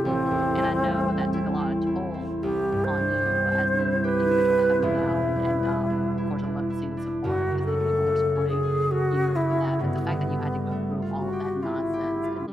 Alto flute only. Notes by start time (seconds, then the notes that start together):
0.05 C4
2.43 G4
2.84 C5
4.05 B4
4.83 E4
7.24 F#4
7.65 A4
8.49 G#4
8.91 F#4
9.36 E4
9.81 B3
11.17 F#4
11.63 E4